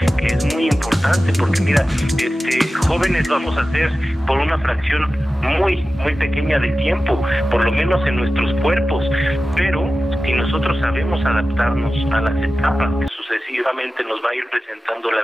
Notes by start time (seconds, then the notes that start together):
Already playing: G#3 B3
0.08 C#2 E4, kick, closed hi-hat
0.29 closed hi-hat
0.40 shaker
0.50 closed hi-hat
0.71 kick, closed hi-hat
0.83 shaker
0.92 F#2, snare, closed hi-hat
1.14 closed hi-hat, shaker
1.35 closed hi-hat
1.56 closed hi-hat, shaker
1.77 C#2, kick, closed hi-hat
1.88 snare
1.98 closed hi-hat
2.09 shaker
2.19 closed hi-hat
2.40 closed hi-hat
2.51 shaker
2.61 snare, closed hi-hat
2.82 D2, kick, closed hi-hat, shaker
2.93 G#1
3.03 closed hi-hat
3.25 closed hi-hat
3.46 C#2 G#3 C#4 C#5
10.22 C#2 G#4